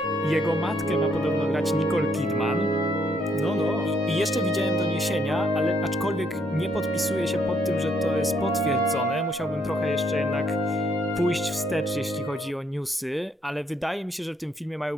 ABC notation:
X:1
M:3/4
L:1/16
Q:1/4=58
K:Ab
V:1 name="Trumpet section"
d4 e2 d2 _f4 | e8 c4 | B4 e4 d4 | c4 f4 e4 |]
V:2 name="French horn section"
B3 A B4 A3 B | A2 B d c4 e2 z2 | d8 f4 | e4 c4 c3 B |]
V:3 name="Euphonium"
D8 D4 | C4 C4 C4 | B,12 | C8- C3 z |]
V:4 name="Trombone" clef=bass
_F,8 F,4 | E,4 E,4 E,4 | E,12 | E,8- E,3 z |]
V:5 name="Tuba" clef=bass
A,,12 | A,,12 | G,,12 | A,,8- A,,3 z |]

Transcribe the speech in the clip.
Jego matkę ma podobno grać Nicole Kidman. No, no. I, I, jeszcze widziałem doniesienia, ale aczkolwiek nie podpisuję się pod tym, że to jest potwierdzone, musiałbym trochę jeszcze jednak pójść wstecz, jeśli chodzi o newsy, ale wydaje mi się, że w tym filmie mają